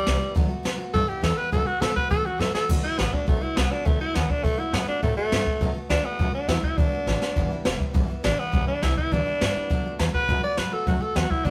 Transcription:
Already playing: G3
0.05 C2 E3 G3 B3 E4, snare, open hi-hat
0.19 E3 G3 B3 E4
0.35 D2 D3 F#3 A3 B3 F#4, kick, open hi-hat
0.49 A3 B3 F#4
0.63 F#2 F#3 A3 B3 F#4, snare, open hi-hat
0.78 A3 B3 F#4, muted upright bass stroke
0.93 G2 D3 E3 G3 B3 E4 A4, kick, open hi-hat
1.07 E3 G3 B3 E4 G4, muted upright bass stroke
1.22 E2 E3 G3 B3 E4 A4, snare, open hi-hat
1.37 E3 G3 B3 E4 B4, muted upright bass stroke
1.52 F#2 D3 A3 B3 F#4 A4, kick, open hi-hat
1.66 A3 B3 F#4, muted upright bass stroke
1.80 B2 D3 A3 B3 F#4 A4, snare
1.96 A3 B3 F#4 B4, muted upright bass stroke, kick
2.10 A2 E3 A3 C#4 F#4 A4, kick, open hi-hat
2.24 A3 C#4 F#4, muted upright bass stroke
2.38 F#2 E3 A3 C#4 F#4 A4, snare
2.53 A3 C#4 F#4 A4, muted upright bass stroke, snare
2.68 D2 D3 A3 B3 F#4, kick, crash
2.83 A3 B3 E4 F#4
2.97 A1 D3 A3 B3 F#4, snare
3.13 A3 B3 D4 F#4, muted upright bass stroke, kick
3.27 B1 D3 A3 B3 F#4, kick, open hi-hat
3.41 A3 B3 E4 F#4, muted upright bass stroke
3.56 C2 D3 A3 B3 F#4, snare
3.71 A3 B3 D4 F#4
3.85 D2 D3 A3 B3 F#4, kick, open hi-hat
4.00 A3 B3 E4 F#4
4.14 D#2 D3 A3 B3 F#4, snare, open hi-hat
4.29 A3 B3 D4 F#4, kick
4.44 E2 D3 A3 B3 F#4, kick, open hi-hat
4.58 A3 B3 E4 F#4
4.72 F#2 D3 A3 B3 F#4, snare, open hi-hat
4.88 A3 B3 D4 F#4, muted upright bass stroke
5.02 A2 D3 A3 B3 F#4, kick, open hi-hat
5.17 A3 B3 F#4, muted upright bass stroke
5.32 G2 D3 B3 F#4, snare, open hi-hat
5.46 A3 B3 F#4, muted upright bass stroke, kick
5.61 F#2 D3 A3 B3 F#4, kick, open hi-hat
5.74 A3 B3 F#4, muted upright bass stroke
5.89 D2 D3 A3 B3 D4 F#4, snare, open hi-hat
6.03 A3 B3 F#4
6.19 F#2 D3 A3 B3 F#4, kick, open hi-hat
6.33 A3 B3 D4 F#4, muted upright bass stroke
6.48 E2 D3 A3 B3 E4 F#4, snare, open hi-hat
6.63 A3 B3 E4 F#4, kick
6.78 D2 D3 A3 B3 D4 F#4, kick, open hi-hat
6.92 A3 B3 F#4, muted upright bass stroke
7.06 A1 D3 A3 B3 F#4, snare
7.21 A3 B3 F#4, snare
7.36 G1 G2 D3 E3 G3 B3 E4, kick, open hi-hat
7.50 E3 G3 B3 E4, muted upright bass stroke
7.65 E1 E3 G3 B3 E4, snare, open hi-hat
7.80 E3 G3 B3 E4, muted upright bass stroke, kick
7.94 B1 G2 D3 E3 G3 B3 E4, kick, open hi-hat
8.08 E3 G3 B3 E4, muted upright bass stroke
8.23 A1 E3 G3 B3 D4 E4, snare, open hi-hat
8.38 E3 G3 B3 E4, muted upright bass stroke
8.52 B1 G2 D3 E3 G3 B3 E4, kick, open hi-hat
8.66 E3 G3 B3 D4 E4, muted upright bass stroke
8.82 C2 E3 G3 B3 E4, snare, open hi-hat
8.96 E3 G3 B3 E4, kick
9.11 D2 G2 D3 E3 G3 B3 D4 E4, kick, open hi-hat
9.26 E3 G3 B3 E4
9.41 G2 E3 G3 B3 E4, snare, open hi-hat
9.55 E3 G3 B3 E4, muted upright bass stroke
9.70 D2 D3 F#3 A3 B3 F#4, kick, open hi-hat
9.84 A3 B3 F#4, muted upright bass stroke
9.99 E2 F#3 A3 B3 F#4, snare, open hi-hat
10.13 A3 B3 F#4 B4, kick
10.28 F#2 D3 F#3 A3 B3 F#4, kick, open hi-hat
10.43 A3 B3 D5
10.57 G2 F#3 A3 B3 F#4 B4, snare, open hi-hat
10.72 A3 B3 F#4 A4
10.87 F#2 D3 F#3 A3 B3 F#4, kick, open hi-hat
11.00 A3 B3 F#4 A4, muted upright bass stroke
11.14 E2 F#3 A3 B3 F#4, snare, open hi-hat
11.30 A3 B3 E4 F#4, kick
11.45 D2 D3 F#3 A3 B3 D4 F#4, kick, open hi-hat

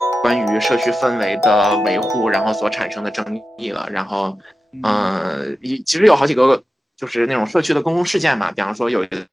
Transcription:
Already playing: B4 B5
0.13 G#5
0.30 E5
0.48 G#5
0.65 B4 G#5
0.83 E5
1.02 G#5
1.23 E5
1.43 B4 F#5
1.64 A5
1.71 E4
1.87 D#5
2.03 B4
2.10 A5
2.34 E5

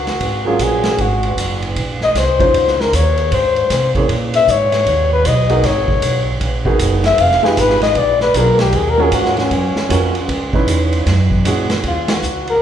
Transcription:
Already playing: C#2 F#4
0.07 snare, ride
0.21 G#1, kick, ride
0.45 F#3 A#3 C#4 F4 G#4
0.59 A#1 G#4, kick, hi-hat pedal, ride
0.84 snare, ride
0.98 G#1 F#4, kick, ride
1.23 ride
1.37 F#1, kick, hi-hat pedal, ride
1.62 ride
1.76 A#1, kick, ride
2.01 D#5, snare
2.15 C2 C5, kick, snare, hi-hat pedal, ride
2.39 G#3 C#4 D#4 F4 C5, kick, ride
2.54 C#2, kick, ride
2.67 snare
2.80 A#4, snare
2.93 D#2 C#5, kick, hi-hat pedal, ride
3.18 ride
3.31 G#2 C5, kick, ride
3.56 ride
3.70 C3, kick, snare, hi-hat pedal, ride
3.95 A#3 C#4 E4 G#4 C#5, kick, ride
4.09 A#2, kick, ride
4.34 E5, ride
4.48 G#2 C#5, kick, hi-hat pedal
4.72 snare, ride
4.86 D#2, kick, ride
5.13 B4
5.25 B1 D#5, kick, hi-hat pedal, ride
5.49 B3 D#4 F#4 G#4 A#4, ride
5.63 G#1 C#5, kick, snare, ride
5.88 kick
6.02 B1, kick, hi-hat pedal, ride
6.41 A#1, kick, ride
6.65 B3 D#4 F#4 G#4 A#4, kick
6.79 F#1, kick, hi-hat pedal, ride
7.04 E5, snare, ride
7.18 F1 F5, kick, ride
7.31 snare
7.43 G#3 D#4 F4 G4 G#4 B4, muted upright bass stroke, snare
7.57 G#1 B4, kick, hi-hat pedal, ride
7.70 snare
7.82 D#5, snare, ride
7.95 A#1 D5, kick, ride
8.20 B4, snare
8.34 B1 A#3 D4 F4 G#4 A#4, kick, hi-hat pedal, ride
8.59 G4, snare, ride
8.73 D#2, kick, ride
8.77 G#4
8.90 A#4
8.98 G#3 C#4 F4 F#4 A#4
9.03 G#4
9.12 G#2 F#4, kick, hi-hat pedal, ride
9.25 snare
9.37 C#4, snare, ride
9.51 F#2, kick, ride
9.75 muted upright bass stroke, snare
9.89 F2 G#3 C#4 F4 F#4 A#4, kick, hi-hat pedal, ride
10.15 ride
10.29 C#2, kick, ride
10.53 G#3 C#4 D#4 E4 B4, muted upright bass stroke, kick
10.67 E2, kick, hi-hat pedal, ride
10.93 ride
11.06 F#2, kick, snare, ride
11.31 kick
11.45 A#2 G#3 C#4 E4 F#4 G#4, kick, hi-hat pedal, ride
11.70 snare, ride
11.84 D#2 F4, kick, ride
12.08 F#4, snare, ride
12.22 C#2, hi-hat pedal
12.47 A#4, ride

